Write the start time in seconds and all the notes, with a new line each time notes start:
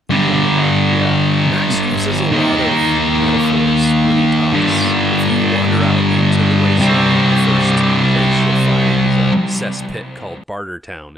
0.10 G2 D3 G3
2.32 D#3 A#3 D#4
4.53 G2 D3 G3
6.79 C3 G3 C4